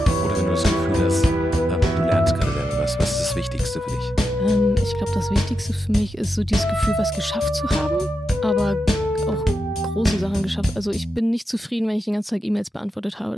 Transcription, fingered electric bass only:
0, 0, Header, 1, 2, 480
1, 0, Start_track
1, 0, Key_signature, 2, "minor"
1, 0, Tempo, 587659
1, 56, Time_signature, 4, 2, 24, 8
1, 9135, End_track
2, 0, Start_track
2, 0, Title_t, "Fingered electric bass"
2, 0, Program_c, 0, 33
2, 53, Note_on_c, 0, 40, 107
2, 251, Note_off_c, 0, 40, 0
2, 294, Note_on_c, 0, 40, 86
2, 492, Note_off_c, 0, 40, 0
2, 531, Note_on_c, 0, 40, 104
2, 730, Note_off_c, 0, 40, 0
2, 771, Note_on_c, 0, 42, 88
2, 970, Note_off_c, 0, 42, 0
2, 1013, Note_on_c, 0, 40, 91
2, 1210, Note_off_c, 0, 40, 0
2, 1252, Note_on_c, 0, 40, 90
2, 1450, Note_off_c, 0, 40, 0
2, 1490, Note_on_c, 0, 40, 88
2, 1689, Note_off_c, 0, 40, 0
2, 1736, Note_on_c, 0, 40, 89
2, 1932, Note_off_c, 0, 40, 0
2, 1971, Note_on_c, 0, 35, 91
2, 2169, Note_off_c, 0, 35, 0
2, 2219, Note_on_c, 0, 35, 82
2, 2414, Note_off_c, 0, 35, 0
2, 2454, Note_on_c, 0, 35, 93
2, 2651, Note_off_c, 0, 35, 0
2, 2696, Note_on_c, 0, 35, 82
2, 2991, Note_off_c, 0, 35, 0
2, 3179, Note_on_c, 0, 35, 88
2, 3374, Note_off_c, 0, 35, 0
2, 3415, Note_on_c, 0, 35, 87
2, 3612, Note_off_c, 0, 35, 0
2, 3661, Note_on_c, 0, 35, 70
2, 3855, Note_off_c, 0, 35, 0
2, 3896, Note_on_c, 0, 30, 83
2, 4092, Note_off_c, 0, 30, 0
2, 4138, Note_on_c, 0, 30, 81
2, 4334, Note_off_c, 0, 30, 0
2, 4379, Note_on_c, 0, 30, 106
2, 4574, Note_off_c, 0, 30, 0
2, 4618, Note_on_c, 0, 30, 71
2, 4912, Note_off_c, 0, 30, 0
2, 5096, Note_on_c, 0, 30, 78
2, 5293, Note_off_c, 0, 30, 0
2, 5335, Note_on_c, 0, 30, 86
2, 5532, Note_off_c, 0, 30, 0
2, 5577, Note_on_c, 0, 38, 75
2, 5970, Note_off_c, 0, 38, 0
2, 6062, Note_on_c, 0, 38, 86
2, 6256, Note_off_c, 0, 38, 0
2, 6295, Note_on_c, 0, 38, 100
2, 6492, Note_off_c, 0, 38, 0
2, 6537, Note_on_c, 0, 38, 72
2, 6831, Note_off_c, 0, 38, 0
2, 7017, Note_on_c, 0, 38, 83
2, 7213, Note_off_c, 0, 38, 0
2, 7254, Note_on_c, 0, 38, 84
2, 7451, Note_off_c, 0, 38, 0
2, 7496, Note_on_c, 0, 38, 70
2, 7692, Note_off_c, 0, 38, 0
2, 7733, Note_on_c, 0, 40, 91
2, 7931, Note_off_c, 0, 40, 0
2, 7978, Note_on_c, 0, 40, 74
2, 8174, Note_off_c, 0, 40, 0
2, 8213, Note_on_c, 0, 40, 91
2, 8411, Note_off_c, 0, 40, 0
2, 8456, Note_on_c, 0, 40, 84
2, 8751, Note_off_c, 0, 40, 0
2, 8935, Note_on_c, 0, 40, 82
2, 9132, Note_off_c, 0, 40, 0
2, 9135, End_track
0, 0, End_of_file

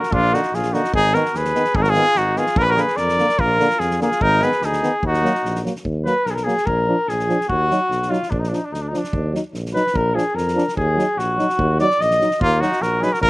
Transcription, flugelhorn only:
0, 0, Header, 1, 2, 480
1, 0, Start_track
1, 0, Key_signature, -6, "minor"
1, 0, Tempo, 409556
1, 122, Time_signature, 2, 2, 24, 8
1, 15579, End_track
2, 0, Start_track
2, 0, Title_t, "Flugelhorn"
2, 0, Program_c, 0, 56
2, 0, Note_on_c, 0, 66, 78
2, 146, Note_on_c, 0, 62, 88
2, 163, Note_off_c, 0, 66, 0
2, 400, Note_on_c, 0, 63, 78
2, 417, Note_off_c, 0, 62, 0
2, 643, Note_on_c, 0, 65, 77
2, 661, Note_off_c, 0, 63, 0
2, 870, Note_on_c, 0, 63, 82
2, 887, Note_off_c, 0, 65, 0
2, 1096, Note_off_c, 0, 63, 0
2, 1114, Note_on_c, 0, 63, 97
2, 1353, Note_on_c, 0, 66, 82
2, 1371, Note_off_c, 0, 63, 0
2, 1587, Note_on_c, 0, 68, 89
2, 1605, Note_off_c, 0, 66, 0
2, 2073, Note_on_c, 0, 63, 87
2, 2091, Note_off_c, 0, 68, 0
2, 2138, Note_on_c, 0, 66, 86
2, 2156, Note_off_c, 0, 63, 0
2, 2236, Note_on_c, 0, 65, 91
2, 2254, Note_off_c, 0, 66, 0
2, 2540, Note_on_c, 0, 63, 85
2, 2557, Note_off_c, 0, 65, 0
2, 2785, Note_on_c, 0, 65, 75
2, 2802, Note_off_c, 0, 63, 0
2, 3017, Note_off_c, 0, 65, 0
2, 3017, Note_on_c, 0, 65, 78
2, 3067, Note_on_c, 0, 68, 70
2, 3084, Note_off_c, 0, 65, 0
2, 3134, Note_on_c, 0, 66, 89
2, 3152, Note_off_c, 0, 68, 0
2, 3239, Note_on_c, 0, 68, 86
2, 3257, Note_off_c, 0, 66, 0
2, 3499, Note_on_c, 0, 70, 96
2, 3517, Note_off_c, 0, 68, 0
2, 3970, Note_on_c, 0, 65, 92
2, 3988, Note_off_c, 0, 70, 0
2, 4468, Note_off_c, 0, 65, 0
2, 4468, Note_on_c, 0, 65, 76
2, 4696, Note_off_c, 0, 65, 0
2, 4711, Note_on_c, 0, 65, 94
2, 4947, Note_on_c, 0, 63, 109
2, 4965, Note_off_c, 0, 65, 0
2, 5175, Note_on_c, 0, 68, 92
2, 5193, Note_off_c, 0, 63, 0
2, 5426, Note_on_c, 0, 63, 82
2, 5444, Note_off_c, 0, 68, 0
2, 5788, Note_off_c, 0, 63, 0
2, 5929, Note_on_c, 0, 63, 94
2, 6581, Note_off_c, 0, 63, 0
2, 7093, Note_on_c, 0, 71, 100
2, 7334, Note_on_c, 0, 70, 93
2, 7351, Note_off_c, 0, 71, 0
2, 7390, Note_on_c, 0, 68, 74
2, 7408, Note_off_c, 0, 70, 0
2, 7436, Note_on_c, 0, 70, 81
2, 7454, Note_off_c, 0, 68, 0
2, 7547, Note_on_c, 0, 68, 99
2, 7565, Note_off_c, 0, 70, 0
2, 7801, Note_on_c, 0, 70, 87
2, 7819, Note_off_c, 0, 68, 0
2, 8306, Note_on_c, 0, 68, 101
2, 8323, Note_off_c, 0, 70, 0
2, 8768, Note_off_c, 0, 68, 0
2, 8775, Note_on_c, 0, 66, 108
2, 9495, Note_on_c, 0, 65, 86
2, 9513, Note_off_c, 0, 66, 0
2, 9731, Note_on_c, 0, 62, 61
2, 9748, Note_off_c, 0, 65, 0
2, 9836, Note_on_c, 0, 63, 63
2, 9854, Note_off_c, 0, 62, 0
2, 9939, Note_on_c, 0, 62, 57
2, 9956, Note_off_c, 0, 63, 0
2, 10017, Note_on_c, 0, 63, 63
2, 10034, Note_off_c, 0, 62, 0
2, 10135, Note_on_c, 0, 62, 63
2, 10153, Note_off_c, 0, 63, 0
2, 10226, Note_on_c, 0, 63, 68
2, 10243, Note_off_c, 0, 62, 0
2, 10329, Note_on_c, 0, 62, 64
2, 10347, Note_off_c, 0, 63, 0
2, 10408, Note_on_c, 0, 63, 54
2, 10426, Note_off_c, 0, 62, 0
2, 10521, Note_on_c, 0, 62, 65
2, 10539, Note_off_c, 0, 63, 0
2, 10946, Note_off_c, 0, 62, 0
2, 11414, Note_on_c, 0, 71, 94
2, 11667, Note_on_c, 0, 70, 89
2, 11685, Note_off_c, 0, 71, 0
2, 11895, Note_on_c, 0, 68, 88
2, 11913, Note_off_c, 0, 70, 0
2, 12133, Note_on_c, 0, 70, 80
2, 12151, Note_off_c, 0, 68, 0
2, 12607, Note_off_c, 0, 70, 0
2, 12614, Note_on_c, 0, 68, 92
2, 13103, Note_on_c, 0, 66, 97
2, 13121, Note_off_c, 0, 68, 0
2, 13817, Note_off_c, 0, 66, 0
2, 13832, Note_on_c, 0, 74, 120
2, 14073, Note_on_c, 0, 75, 111
2, 14090, Note_off_c, 0, 74, 0
2, 14541, Note_off_c, 0, 75, 0
2, 14565, Note_on_c, 0, 58, 90
2, 14792, Note_on_c, 0, 63, 86
2, 14810, Note_off_c, 0, 58, 0
2, 15016, Note_on_c, 0, 66, 88
2, 15033, Note_off_c, 0, 63, 0
2, 15241, Note_on_c, 0, 68, 78
2, 15258, Note_off_c, 0, 66, 0
2, 15387, Note_on_c, 0, 66, 64
2, 15404, Note_off_c, 0, 68, 0
2, 15492, Note_off_c, 0, 66, 0
2, 15499, Note_on_c, 0, 65, 84
2, 15579, Note_off_c, 0, 65, 0
2, 15579, End_track
0, 0, End_of_file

